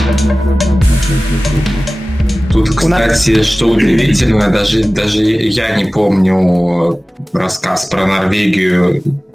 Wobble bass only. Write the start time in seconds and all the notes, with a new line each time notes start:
Already playing: C#2
0.82 F#1
1.24 F#1
2.08 C#2
2.51 F#1
3.35 F#1
4.20 F#1
4.62 F#1
5.47 C#2
5.89 F#1
6.73 A1
7.37 F#1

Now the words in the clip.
Тут, кстати, что удивительно, даже, даже я не помню рассказ про Норвегию,